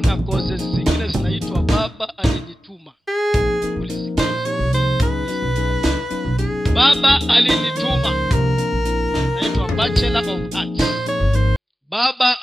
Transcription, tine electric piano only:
\new Staff \with { instrumentName = "Tine electric piano" } { \time 6/8 \key ees \mixolydian \tempo 4. = 73 <f bes c' ees' aes'>16 r16 <f bes c' ees' aes'>8 <f bes c' ees' aes'>8. r16 <f bes c' ees' g'>8 <f bes c' ees' aes'>8 | <aes bes ees'>8 r8 <aes bes ees'>8 r4. | <f bes c' ees' aes'>8 <f bes c' ees' bes'>8 <f bes c' ees' bes'>8. r16 <f bes c' ees' g'>8 <f bes c' ees' aes'>8 | <ges ces' des' ees' aes'>8 <ges ces' des' ees' ges'>8 <ges ces' des' ees' aes'>8. r16 <ges ces' des' ees' f'>8 <ges ces' des' ees' aes'>8 |
<f bes des' ees' aes'>8 <f bes des' ees' f'>8 <f bes des' ees' aes'>8. r16 <f bes des' ees' bes'>8 <f bes des' ees' bes'>8 | <f bes c' d' g'>8 <f bes c' d' f'>8 <f bes c' d' e'>8. r16 <f bes c' d' g'>8 <f bes c' d' a'>8 | <f bes c' ees' aes'>8 <f bes c' ees' f'>8 <f bes c' ees' aes'>8. r16 <f bes c' ees' aes'>8 <f bes c' ees' bes'>8 | }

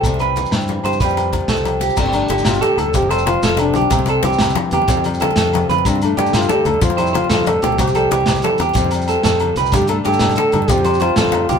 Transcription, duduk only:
\new Staff \with { instrumentName = "Duduk" } { \time 12/8 \key f \lydian \tempo 4. = 124 r1. | c'8 d'8 d'8 f'8 g'8 a'8 g'8 a'8 f'4 d'4 | c'2. r2. | c'8 d'8 d'8 f'8 g'8 a'8 f'8 e'8 f'4 a'4 |
g'2. r2. | g'8 a'8 a'2 g'4 f'2 | }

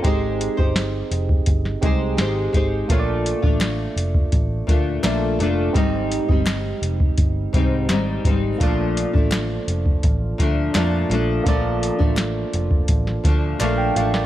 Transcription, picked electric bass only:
\new Staff \with { instrumentName = "Picked electric bass" } { \clef bass \time 4/4 \key bes \major \tempo 4 = 84 aes,,8. g,,8. f,,8 g,,8 c,8 aes,,8 aes,,8 | bes,,8. a,,8. f,,8 a,,8 d,8 bes,,8 f,,8 | aes,,8. g,,8. f,,8 g,,8 c,8 aes,,8 aes,,8 | bes,,8. a,,8. f,,8 a,,8 d,8 f,8 bes,,8 |
bes,,8. a,,8. f,,8 a,,8 d,8 bes,,8 a,,8 | }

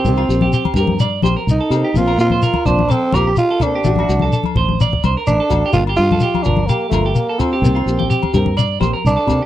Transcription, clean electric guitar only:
\new Staff \with { instrumentName = "Clean electric guitar" } { \time 4/4 \key c \dorian \tempo 4 = 127 g'16 f'8 g'16 g'8 bes'8 d''8 c''16 bes'8 a'8 g'16 | r16 bes'8 c''16 bes'8 c''8 a'8 bes'16 g'8 a'8 g'16~ | g'16 fis'8 a'16 a'8 c''8 d''8 c''16 bes'8 a'8 g'16 | r16 g'8 a'16 g'8 bes'8 g'8 bes'16 g'8 a'8 g'16~ |
g'16 f'8 g'16 g'8 bes'8 d''8 c''16 bes'8 a'8 g'16 | }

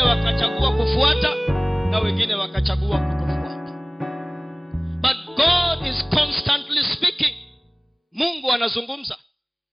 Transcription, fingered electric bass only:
\new Staff \with { instrumentName = "Fingered electric bass" } { \clef bass \time 4/4 \key d \major \tempo 4 = 83 a,,8 r16 cis,4 r16 fis,,8 fis,16 fis,16 r8 cis,8 | d,8. r4. r16 e,8 r8 e,,8 | fis,,8. r4 r16 b,,8 a,,8 r8 a,,8 | }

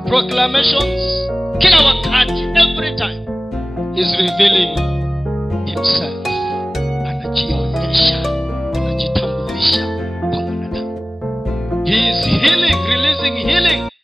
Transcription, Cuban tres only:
\new Staff \with { instrumentName = "Cuban tres" } { \time 4/4 \key bes \minor \tempo 4 = 121 r8 ees''4 des''2 bes'8 | c''8 a'2. r8 | r8 f''4 ees''2 des''8 | r8 aes''4 ges''2 ees''8 |
r8 d''4 c''4. bes'8 a'8~ | a'2. r4 | r8 ees''8 ees''8 des''2 bes'8 | }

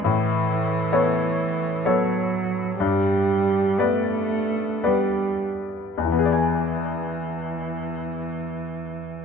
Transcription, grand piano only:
\new Staff \with { instrumentName = "Grand piano" } { \time 3/4 \key g \lydian \tempo 4 = 57 a,4 <b a' cis''>4 <b a' cis''>4 | g,4 <b b' d''>4 <b b' d''>4 | <e, e b gis' d'' gis''>2. | }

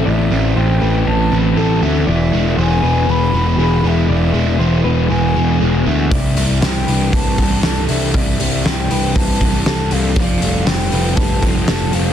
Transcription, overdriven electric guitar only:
\new Staff \with { instrumentName = "Overdriven electric guitar" } { \clef bass \time 4/4 \key e \phrygian \tempo 4 = 119 <a, e c'>8 c'4 e4 e8 c'8 b8 | e,8 gis8 b8 e8 b8 e8 gis8 b8 | e,8 gis8 b8 e8 b8 e8 gis8 b8 | c8 g8 d'8 e8 d'8 e8 g8 d'8 |
c8 g8 d'8 e8 d'8 e8 g8 d'8 | f8 a8 c'8 f8 c'8 f8 a8 c'8 | }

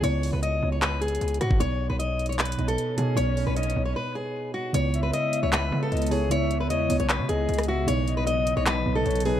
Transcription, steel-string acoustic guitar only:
\new Staff \with { instrumentName = "Steel-string acoustic guitar" } { \time 4/4 \key cis \minor \tempo 4 = 153 cis''8. b'16 dis''8. cis''16 b'8 gis'4 fis'8 | cis''8. b'16 dis''8. cis''16 b'8. a'8. gis'8 | cis''8. b'16 dis''8. cis''16 b'8 gis'4 fis'8 | cis''8. b'16 dis''8. cis''16 b'8. a'8. gis'8 |
cis''8. b'16 dis''8. cis''16 b'8 gis'4 fis'8 | cis''8. b'16 dis''8. cis''16 b'8. a'8. gis'8 | }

